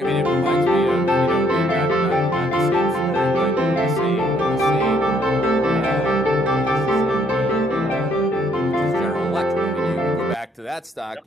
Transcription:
<<
  \new Staff \with { instrumentName = "Flute" } { \time 5/4 \key f \lydian \tempo 4 = 145 g''8 c'''8 c'''8 a''8 c'''8 a''8 d'''8 c'''8 e''8 c'''8 | g''8 c'''8 c'''8 a''8 c'''8 a''8 d'''8 c'''8 e''8 c'''8 | a''8 d'''8 d'''8 c'''8 d'''8 c'''8 e'''8 d'''8 e''8 d'''8 | a''8 d'''8 d'''8 c'''8 d'''8 c'''8 e'''8 d'''8 e''8 d'''8 |
g''8 c'''8 c'''8 a''8 c'''8 a''8 d'''8 c'''8 e''8 c'''8 | }
  \new Staff \with { instrumentName = "Clean electric guitar" } { \time 5/4 \key f \lydian a'8 r8 f''8 g'8 r8 c''8 g'8 r8 f''8 g'8 | a'8 r8 f''8 g'8 r8 c''8 g'8 r8 f''8 g'8 | a'8 r8 g''8 g'8 r8 c''8 g'8 r8 g''8 g'8 | a'8 r8 g''8 g'8 r8 c''8 g'8 r8 g''8 g'8 |
a'8 r8 f''8 g'8 r8 c''8 g'8 r8 f''8 g'8 | }
  \new Staff \with { instrumentName = "Oboe" } { \time 5/4 \key f \lydian a'8 a'8 a'8 a'8 a'8 a'8 a'8 a'8 a'8 a'8 | a'8 a'8 a'8 a'8 a'8 a'8 a'8 a'8 a'8 r8 | a'8 a'8 a'8 a'8 a'8 a'8 a'8 a'8 a'8 a'8 | a'8 a'8 a'8 a'8 a'8 a'8 a'8 a'8 a'8 r8 |
a'8 a'8 a'8 a'8 a'8 a'8 a'8 a'8 a'8 a'8 | }
  \new Staff \with { instrumentName = "Grand piano" } { \time 5/4 \key f \lydian g'8 f'8 f'8 g'8 f'8 g'8 a'8 c'8 a'8 f'8 | g'8 f'8 f'8 g'8 f'8 g'8 a'8 c'8 a'8 f'8 | a'8 g'8 g'8 a'8 g'8 a'8 c''8 c'8 c''8 g'8 | a'8 g'8 g'8 a'8 g'8 a'8 c''8 c'8 c''8 g'8 |
g'8 f'8 f'8 g'8 f'8 g'8 a'8 c'8 a'8 f'8 | }
  \new Staff \with { instrumentName = "Pipe organ" } { \clef bass \time 5/4 \key f \lydian d8 c8 d8 g8 f8 c8 g8 e8 d8 f8 | d8 c8 d8 g8 f8 c8 g8 e8 d8 f8 | d8 c8 d8 a8 g8 c8 a8 e8 d8 g8 | d8 c8 d8 a8 g8 c8 a8 e8 d8 g8 |
d8 c8 d8 g8 f8 r8 g8 e8 d8 f8 | }
  \new Staff \with { instrumentName = "Bassoon" } { \clef bass \time 5/4 \key f \lydian f,1~ f,4~ | f,1~ f,4 | c,1~ c,4~ | c,1~ c,4 |
f,1~ f,4 | }
>>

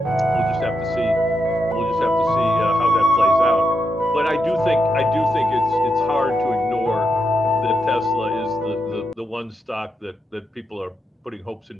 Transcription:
<<
  \new Staff \with { instrumentName = "Flute" } { \time 4/4 \key a \major \tempo 4 = 52 fis''8 e''4 b''8 cis'''4. b''8 | a''4. fis''8 a''4. r8 | }
  \new Staff \with { instrumentName = "Harp" } { \time 4/4 \key a \major <a,, a' cis''>16 e,16 cis'16 e'16 b'16 cis''16 b'16 e'16 a,,16 e,16 cis'16 e'16 b'16 cis''16 b'16 e'16 | a,,16 a,16 b16 fis'16 b'16 d''16 b'16 fis'16 a,,16 a,16 b16 fis'16 b'16 d''16 b'16 fis'16 | }
>>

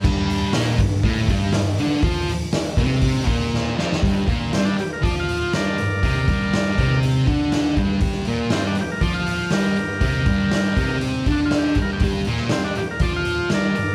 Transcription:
<<
  \new Staff \with { instrumentName = "Transistor combo organ" } { \time 4/4 \key g \minor \tempo 4 = 120 r1 | r1 | r4 c'16 d'16 g'16 bes'16 d''16 f''8. <bes' d''>4~ | <bes' d''>2 r2 |
r4 c'16 d'16 g'16 bes'16 d''16 f''8. <g' bes'>4~ | <g' bes'>2 r8 d'16 f'16 g'8 bes'16 g'16 | r4 c'16 d'16 g'16 bes'16 d''16 f''8. <bes' d''>4 | }
  \new Staff \with { instrumentName = "Distorted electric guitar" } { \clef bass \time 4/4 \key g \minor <g, g>4 <bes, bes>8 g,8 <a, a>8 <g, g>8 g,8 <d d'>8 | <f f'>8 r4 <c c'>4 <bes, bes>4 <f, f>8 | <g, g>8 <bes, bes>8 <g, g>8 r8 <f f'>4 <g, g>8 g,8 | <c c'>8 <g, g>4 <c c'>4 <d d'>4 <g, g>8 |
<g, g>8 <bes, bes>8 <g, g>8 r8 <f f'>4 <g, g>8 g,8 | <c c'>8 <g, g>4 <c c'>4 <d d'>4 <g, g>8 | <g, g>8 <bes, bes>8 <g, g>8 r8 <f f'>4 <g, g>8 g,8 | }
  \new DrumStaff \with { instrumentName = "Drums" } \drummode { \time 4/4 <cymc bd>8 hho8 <hho sn>8 <hho bd>8 <hho bd>8 <hho bd>8 <hho sn>8 hho8 | <hho bd>8 hho8 <hho sn>8 <hho bd>8 <hho bd>8 <hho bd>8 sn8 sn16 sn16 | <hho bd>8 <hho bd>8 <hho sn>8 hho8 <hho bd>8 hho8 <hho sn>8 hho8 | <hho bd>8 <hho bd>8 <hho sn>8 <hho bd>8 hho8 <hho bd>8 <hho sn>8 <hho bd>8 |
<hho bd>16 sn16 hho8 <hho sn>8 hho8 <hho bd>8 hho8 <hho sn>8 hho8 | <hho bd>8 <hho bd>8 <hho sn>8 <hho bd>8 hho8 <hho bd>8 <hho sn>8 <hho bd>8 | <hho bd>8 hho16 sn16 <hho sn>8 hho8 <hho bd>8 hho8 <hho sn>8 hho8 | }
>>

